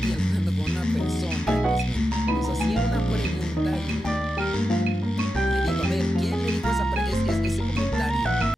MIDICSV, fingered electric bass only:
0, 0, Header, 1, 2, 480
1, 0, Start_track
1, 0, Tempo, 322581
1, 1475, Time_signature, 4, 2, 24, 8
1, 12708, End_track
2, 0, Start_track
2, 0, Title_t, "Fingered electric bass"
2, 0, Program_c, 0, 33
2, 0, Note_on_c, 0, 35, 90
2, 189, Note_off_c, 0, 35, 0
2, 267, Note_on_c, 0, 42, 98
2, 940, Note_off_c, 0, 42, 0
2, 982, Note_on_c, 0, 40, 91
2, 2103, Note_off_c, 0, 40, 0
2, 2182, Note_on_c, 0, 35, 89
2, 2856, Note_off_c, 0, 35, 0
2, 2899, Note_on_c, 0, 37, 100
2, 4021, Note_off_c, 0, 37, 0
2, 4108, Note_on_c, 0, 34, 106
2, 4778, Note_off_c, 0, 34, 0
2, 4823, Note_on_c, 0, 39, 96
2, 5943, Note_off_c, 0, 39, 0
2, 6021, Note_on_c, 0, 39, 84
2, 6695, Note_off_c, 0, 39, 0
2, 6757, Note_on_c, 0, 43, 91
2, 7871, Note_off_c, 0, 43, 0
2, 7952, Note_on_c, 0, 36, 93
2, 8399, Note_off_c, 0, 36, 0
2, 8434, Note_on_c, 0, 40, 73
2, 8656, Note_off_c, 0, 40, 0
2, 8669, Note_on_c, 0, 41, 105
2, 9788, Note_off_c, 0, 41, 0
2, 9876, Note_on_c, 0, 36, 92
2, 10545, Note_off_c, 0, 36, 0
2, 10585, Note_on_c, 0, 30, 91
2, 11708, Note_off_c, 0, 30, 0
2, 11782, Note_on_c, 0, 37, 96
2, 12235, Note_off_c, 0, 37, 0
2, 12261, Note_on_c, 0, 34, 78
2, 12491, Note_off_c, 0, 34, 0
2, 12506, Note_on_c, 0, 32, 104
2, 12708, Note_off_c, 0, 32, 0
2, 12708, End_track
0, 0, End_of_file